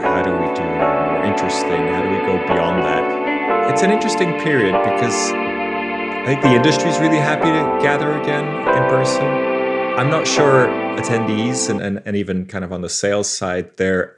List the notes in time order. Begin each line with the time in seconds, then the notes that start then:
0.03 B1 D3 A3 B3 C#4 D4 F#4 A4 B4
0.79 A3 C#4 D4 F#4 A4
1.03 B1
2.49 B1 A3 C#4 D4 F#4 A4 B4
2.77 F#4
3.27 D4
3.48 A#2 G3 A#3 D4 F4 A4
3.98 G1
4.73 G3 A#3 D4 F4 G4
5.46 D2
6.42 G3 A#3 D4 F4 C5
7.41 E2 C3 G3 A3 B3 C4 E4 G4 A4
7.92 A1
8.66 G3 C4 E4 B4 C5
8.90 A1
10.36 A2 G3 B3 C4 E4 A4